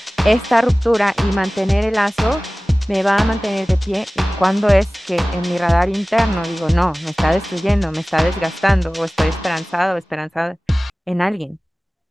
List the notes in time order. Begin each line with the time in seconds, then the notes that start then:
0.07 shaker
0.19 kick, snare, clap, closed hi-hat, shaker
0.32 shaker
0.44 open hi-hat, shaker
0.56 shaker
0.69 kick, closed hi-hat, shaker
0.81 shaker
0.94 open hi-hat, shaker
1.07 shaker
1.19 kick, snare, clap, closed hi-hat, shaker
1.32 shaker
1.44 open hi-hat, shaker
1.57 shaker
1.69 kick, closed hi-hat, shaker
1.81 shaker
1.94 open hi-hat, shaker
2.07 shaker
2.19 kick, snare, clap, closed hi-hat, shaker
2.32 shaker
2.44 open hi-hat, shaker
2.56 shaker
2.69 kick, closed hi-hat, shaker
2.81 shaker
2.94 open hi-hat, shaker
3.07 shaker
3.19 kick, snare, clap, closed hi-hat, shaker
3.32 shaker
3.44 open hi-hat, shaker
3.57 shaker
3.69 kick, closed hi-hat, shaker
3.81 shaker
3.94 open hi-hat, shaker
4.07 shaker
4.19 kick, snare, clap, closed hi-hat, shaker
4.32 shaker
4.44 open hi-hat, shaker
4.56 shaker
4.69 kick, closed hi-hat, shaker
4.81 shaker
4.94 open hi-hat, shaker
5.07 shaker
5.19 kick, snare, clap, closed hi-hat, shaker
5.32 shaker
5.44 open hi-hat, shaker
5.57 shaker
5.69 kick, closed hi-hat, shaker
5.81 shaker
5.94 open hi-hat, shaker
6.07 shaker
6.19 kick, snare, clap, closed hi-hat, shaker
6.32 shaker
6.44 open hi-hat, shaker
6.56 shaker
6.69 kick, closed hi-hat, shaker
6.81 shaker
6.94 open hi-hat, shaker
7.07 shaker
7.19 kick, snare, clap, closed hi-hat, shaker
7.32 shaker
7.44 open hi-hat, shaker
7.57 shaker
7.69 kick, closed hi-hat, shaker
7.81 shaker
7.94 open hi-hat, shaker
8.07 shaker
8.19 kick, snare, clap, closed hi-hat, shaker
8.32 shaker
8.44 open hi-hat, shaker
8.56 shaker
8.69 kick, closed hi-hat, shaker
8.81 shaker
8.94 open hi-hat, shaker
9.07 shaker
9.19 kick, snare, clap, closed hi-hat, shaker
9.32 shaker
9.44 open hi-hat, shaker
9.57 shaker
10.69 kick, crash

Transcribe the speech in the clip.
esta ruptura y mantener el lazo me va a mantener de pie y cuándo es que en mi radar interno digo, no, me está destruyendo, me está desgastando o estoy esperanzado o esperanzada en alguien.